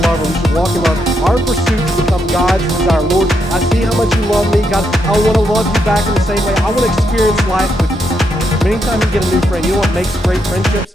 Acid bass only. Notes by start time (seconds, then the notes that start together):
0.04 G#3
0.24 F#3
0.35 C4
0.45 G#3
0.55 F4
0.86 G#3
0.96 F3
1.06 C4
1.16 C4
1.27 F3
1.37 C4
1.57 C4
1.78 D#3
1.88 F#3
1.98 D#3
2.08 G#3
2.18 F3
2.29 F3
2.39 C4
2.49 D#3
2.59 D#3
2.69 F#3
2.80 C4
2.90 F#3
3.10 F#3
3.20 C4
3.31 G#3
3.51 F#3
3.61 C4
3.71 G#3
3.82 F4
3.92 F3
4.12 F3
4.22 F3
4.33 F3
4.43 G#3
4.53 F3
4.63 C4
4.84 C4
5.04 D#3
5.14 F#3
5.25 D#3
5.35 G#3
5.45 F3
5.55 F3
5.65 C4
5.76 D#3
5.86 D#3
5.96 F#3
6.06 C4
6.16 F#3
6.37 F#3
6.47 C4
6.57 G#3
6.78 F#3
6.88 C4
6.98 G#3
7.08 F4
7.39 G#3
7.49 F3
7.59 C4
7.69 C4
7.80 F3
7.90 C4
8.10 C4
8.31 D#3
8.41 F#3
8.51 D#3
8.61 G#3
8.71 F3
8.82 F3
8.92 C4
9.02 D#3
9.12 D#3
9.22 F#3
9.33 C4
9.43 F#3
9.63 F#3
9.73 C4
9.84 G#3
10.04 F#3
10.14 C4
10.24 G#3
10.35 F4
10.65 G#3
10.76 F3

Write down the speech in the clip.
love or we should walk in love, our pursuits become God's desire. Lord, I see how much you love me. God, I want to love you back in the same way. I want to experience life with you. Anytime you get a new friend, you know what makes great friendships?